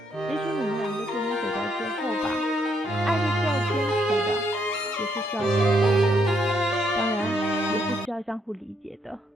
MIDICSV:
0, 0, Header, 1, 5, 480
1, 0, Start_track
1, 0, Key_signature, -3, "major"
1, 0, Tempo, 952381
1, 65, Time_signature, 3, 2, 24, 8
1, 542, Tempo, 900901
1, 1022, Tempo, 849858
1, 2462, Tempo, 872093
1, 3422, Tempo, 936037
1, 4336, End_track
2, 0, Start_track
2, 0, Title_t, "Violin"
2, 0, Program_c, 0, 40
2, 0, Note_on_c, 0, 70, 61
2, 61, Note_off_c, 0, 70, 0
2, 65, Note_on_c, 0, 75, 76
2, 182, Note_on_c, 0, 79, 65
2, 190, Note_off_c, 0, 75, 0
2, 305, Note_on_c, 0, 82, 69
2, 312, Note_off_c, 0, 79, 0
2, 427, Note_on_c, 0, 87, 71
2, 435, Note_off_c, 0, 82, 0
2, 547, Note_on_c, 0, 82, 78
2, 555, Note_off_c, 0, 87, 0
2, 669, Note_on_c, 0, 79, 68
2, 677, Note_off_c, 0, 82, 0
2, 794, Note_on_c, 0, 75, 65
2, 802, Note_off_c, 0, 79, 0
2, 907, Note_on_c, 0, 79, 78
2, 915, Note_off_c, 0, 75, 0
2, 1028, Note_on_c, 0, 82, 80
2, 1036, Note_off_c, 0, 79, 0
2, 1156, Note_on_c, 0, 87, 73
2, 1165, Note_off_c, 0, 82, 0
2, 1280, Note_on_c, 0, 82, 75
2, 1289, Note_off_c, 0, 87, 0
2, 1407, Note_on_c, 0, 79, 70
2, 1416, Note_off_c, 0, 82, 0
2, 1519, Note_off_c, 0, 79, 0
2, 1523, Note_on_c, 0, 77, 88
2, 1643, Note_on_c, 0, 80, 77
2, 1652, Note_off_c, 0, 77, 0
2, 1760, Note_on_c, 0, 84, 73
2, 1768, Note_off_c, 0, 80, 0
2, 1878, Note_on_c, 0, 89, 76
2, 1886, Note_off_c, 0, 84, 0
2, 1992, Note_on_c, 0, 84, 87
2, 2001, Note_off_c, 0, 89, 0
2, 2103, Note_on_c, 0, 80, 78
2, 2111, Note_off_c, 0, 84, 0
2, 2231, Note_on_c, 0, 77, 73
2, 2239, Note_off_c, 0, 80, 0
2, 2339, Note_on_c, 0, 80, 81
2, 2347, Note_off_c, 0, 77, 0
2, 2462, Note_on_c, 0, 84, 90
2, 2470, Note_off_c, 0, 80, 0
2, 2583, Note_on_c, 0, 89, 87
2, 2591, Note_off_c, 0, 84, 0
2, 2697, Note_on_c, 0, 84, 83
2, 2705, Note_off_c, 0, 89, 0
2, 2814, Note_on_c, 0, 80, 75
2, 2823, Note_off_c, 0, 84, 0
2, 2935, Note_off_c, 0, 80, 0
2, 2939, Note_on_c, 0, 74, 102
2, 3055, Note_on_c, 0, 77, 85
2, 3063, Note_off_c, 0, 74, 0
2, 3177, Note_on_c, 0, 80, 92
2, 3185, Note_off_c, 0, 77, 0
2, 3293, Note_on_c, 0, 82, 87
2, 3301, Note_off_c, 0, 80, 0
2, 3421, Note_on_c, 0, 80, 91
2, 3428, Note_off_c, 0, 82, 0
2, 3536, Note_on_c, 0, 77, 85
2, 3544, Note_off_c, 0, 80, 0
2, 3654, Note_on_c, 0, 74, 76
2, 3662, Note_off_c, 0, 77, 0
2, 3775, Note_on_c, 0, 77, 79
2, 3783, Note_off_c, 0, 74, 0
2, 3882, Note_off_c, 0, 77, 0
2, 3885, Note_on_c, 0, 75, 82
2, 4011, Note_on_c, 0, 79, 79
2, 4019, Note_off_c, 0, 75, 0
2, 4137, Note_on_c, 0, 82, 79
2, 4145, Note_off_c, 0, 79, 0
2, 4256, Note_on_c, 0, 87, 76
2, 4263, Note_off_c, 0, 82, 0
2, 4336, Note_off_c, 0, 87, 0
2, 4336, End_track
3, 0, Start_track
3, 0, Title_t, "Violin"
3, 0, Program_c, 1, 40
3, 543, Note_on_c, 1, 70, 88
3, 785, Note_on_c, 1, 67, 73
3, 793, Note_off_c, 1, 70, 0
3, 1022, Note_off_c, 1, 67, 0
3, 1027, Note_on_c, 1, 72, 93
3, 1277, Note_on_c, 1, 70, 75
3, 1285, Note_off_c, 1, 72, 0
3, 1511, Note_off_c, 1, 70, 0
3, 1514, Note_on_c, 1, 68, 92
3, 1992, Note_on_c, 1, 72, 96
3, 2001, Note_off_c, 1, 68, 0
3, 2228, Note_on_c, 1, 77, 99
3, 2236, Note_off_c, 1, 72, 0
3, 2471, Note_on_c, 1, 75, 107
3, 2480, Note_off_c, 1, 77, 0
3, 2703, Note_on_c, 1, 74, 110
3, 2712, Note_off_c, 1, 75, 0
3, 2943, Note_on_c, 1, 72, 100
3, 2951, Note_off_c, 1, 74, 0
3, 3180, Note_on_c, 1, 70, 85
3, 3188, Note_off_c, 1, 72, 0
3, 3420, Note_off_c, 1, 70, 0
3, 3424, Note_on_c, 1, 72, 104
3, 3656, Note_on_c, 1, 74, 104
3, 3664, Note_off_c, 1, 72, 0
3, 3897, Note_on_c, 1, 75, 106
3, 3904, Note_off_c, 1, 74, 0
3, 4336, Note_off_c, 1, 75, 0
3, 4336, End_track
4, 0, Start_track
4, 0, Title_t, "Viola"
4, 0, Program_c, 2, 41
4, 65, Note_on_c, 2, 67, 94
4, 522, Note_off_c, 2, 67, 0
4, 545, Note_on_c, 2, 65, 108
4, 1027, Note_on_c, 2, 63, 112
4, 1035, Note_off_c, 2, 65, 0
4, 1514, Note_on_c, 2, 65, 115
4, 1523, Note_off_c, 2, 63, 0
4, 1994, Note_on_c, 2, 68, 125
4, 2003, Note_off_c, 2, 65, 0
4, 2702, Note_off_c, 2, 68, 0
4, 2939, Note_on_c, 2, 67, 127
4, 3423, Note_on_c, 2, 65, 127
4, 3431, Note_off_c, 2, 67, 0
4, 3896, Note_on_c, 2, 63, 109
4, 3904, Note_off_c, 2, 65, 0
4, 4336, Note_off_c, 2, 63, 0
4, 4336, End_track
5, 0, Start_track
5, 0, Title_t, "Cello"
5, 0, Program_c, 3, 42
5, 64, Note_on_c, 3, 51, 79
5, 464, Note_off_c, 3, 51, 0
5, 1514, Note_on_c, 3, 44, 91
5, 1910, Note_off_c, 3, 44, 0
5, 2937, Note_on_c, 3, 44, 112
5, 3339, Note_off_c, 3, 44, 0
5, 3896, Note_on_c, 3, 43, 92
5, 4300, Note_off_c, 3, 43, 0
5, 4336, End_track
0, 0, End_of_file